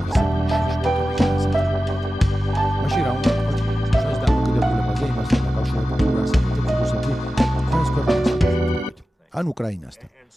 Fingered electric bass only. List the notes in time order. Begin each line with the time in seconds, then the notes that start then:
Already playing: F#1
0.15 E1
1.19 F#1
2.21 G1
3.25 A1
4.27 B1
5.31 C2
6.33 B1
7.37 C2
8.41 E2